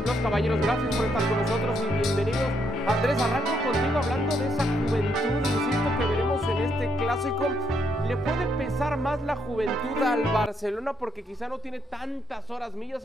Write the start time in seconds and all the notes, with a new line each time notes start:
Already playing: C4 A4 B4 D#5
0.05 B1 B2 A3 C4 D#4, tambourine
0.34 D#2
0.48 A3 C4 D#4
0.61 B1 C4 A4 B4 D#5, tambourine
0.90 C2 B2 A3 C4 D#4, tambourine
1.18 A1 A2 G3 C#4 E4 G4 A4 E5, tambourine
1.46 A2 G3 C#4 E4, tambourine
1.76 tambourine
1.89 G1 G3 C#4 E4
2.04 G1, tambourine
2.31 B1 A2 G3 C#4 E4, tambourine
2.74 G3 C#4 E4
2.87 A1 C#4 G4 A4 D#5, tambourine
2.96 E5
3.16 A2 G3 C#4 E4 G5 C#6, tambourine
3.45 A2 G3 C#4 E4 F#5 B5, tambourine
3.60 E5 A5
3.73 E1 E3 A3 D4 G4 A4 F#5, tambourine
4.02 tambourine
4.16 G1 A3 D4 G4
4.31 tambourine
4.58 A1 E3 A3 D4 G4, tambourine
4.87 G1, tambourine
5.01 A3 D4 G4
5.14 D4 G4 A4 F#5, tambourine
5.29 B1
5.43 G1 E3 A3 D4 G4 B5 E6, tambourine
5.57 A5 D6
5.71 A1 E3 A3 D4 G4 F#5 B5, tambourine
5.85 F#1 E5 A5
5.99 E1 D4 F#4 G4 B4 E5
6.15 G4
6.42 F#1 E4
6.57 D4
6.71 D4
6.99 G4
7.40 D4 F#4 G4 G5
7.69 E1 D4 F#4 G4 E5
7.98 G1
8.25 B1 B3 D#4 A4 C5
8.69 B1
9.67 B3 D#4 A4 C5
9.95 B3 D4 D#4 A4 B4
10.23 A1 A3 E4 G4 C#5